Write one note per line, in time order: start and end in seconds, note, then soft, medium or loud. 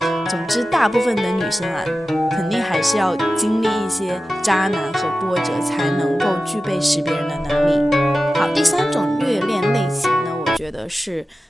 0.01 0.24 E3 medium
0.01 1.81 E4 medium
0.26 0.47 F#3 medium
0.49 0.70 G#3 medium
0.72 0.94 A3 medium
0.94 1.16 B3 medium
1.17 1.39 A3 medium
1.40 1.62 G#3 medium
1.62 1.84 F#3 medium
1.86 2.07 E3 medium
2.08 2.30 D#3 medium
2.31 2.52 E3 medium
2.53 2.74 F#3 medium
2.74 3.11 A2 medium
2.74 3.18 C#4 medium
3.19 3.56 G#2 medium
3.19 3.63 E4 medium
3.64 4.00 F#2 medium
3.64 4.28 A4 medium
4.09 4.43 E2 medium
4.30 4.52 F#4 medium
4.51 4.86 G#2 medium
4.51 4.73 G#4 medium
4.73 4.93 E4 medium
4.94 5.29 A2 medium
4.94 5.35 F#4 medium
5.36 5.71 B2 medium
5.36 7.48 D4 soft
5.36 5.77 E4 medium
5.79 6.13 C#3 medium
5.79 6.20 G#4 medium
6.20 6.56 E3 soft
6.20 7.03 F#4 medium
6.64 6.99 D3 soft
7.07 7.42 E3 medium
7.07 7.48 E4 medium
7.50 7.84 D3 medium
7.50 7.91 D4 medium
7.92 8.27 C#3 medium
7.92 8.13 C#4 medium
8.15 8.35 D4 medium
8.35 8.69 E3 medium
8.35 8.56 E4 medium
8.57 8.77 G#4 medium
8.78 9.12 D3 medium
8.78 9.39 A4 medium
9.20 9.54 E3 soft
9.41 9.62 F#4 medium
9.62 9.97 C#3 medium
9.62 10.03 G#4 medium
10.04 10.38 B2 medium
10.04 10.44 F#4 medium
10.46 10.57 A2 medium
10.46 10.57 C#4 soft
10.46 10.57 E4 medium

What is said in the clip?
总之，大部分的女生啊，肯定还是要经历一些渣男和波折，才能够具备识别人的能力。好，第三种虐恋类型呢，我觉得是。